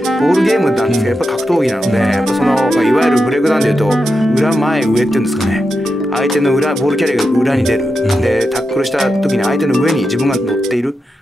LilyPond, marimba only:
\new Staff \with { instrumentName = "Marimba" } { \time 12/8 \key g \major \tempo 4. = 134 << { b'8 g''8 e''4 d''8 e''4 c''8 d''4. e''8~ | e''8 d''8 b'4 a'8 b'4 g'8 a'4. b'8~ | b'8 a'8 fis'4 e'8 fis'4 d'8 e'4. fis'8~ | fis'8 d''8 g'4 a'8 a'4 g'4. r8 b'8~ |
b'8 g''8 c''4 d''8 d''4 c''4. r8 e''8~ | e''8 d''8 g'4 a'8 a'4 g'4. r8 b'8 | } \\ { c'4 r8 g'4 g'4 r8 g'4 c''4 | g4 r8 d'4 d'4 r8 d'4 g'4 | d4 r8 a4 a4 r8 a4 d'4 | g4 r8 d'4 d'4 r8 d'4 g'4 |
c'4 r8 g'4 g'4 r8 g'4 c''4 | g4 r8 d'4 d'4 r8 d'4 g'4 | } >> }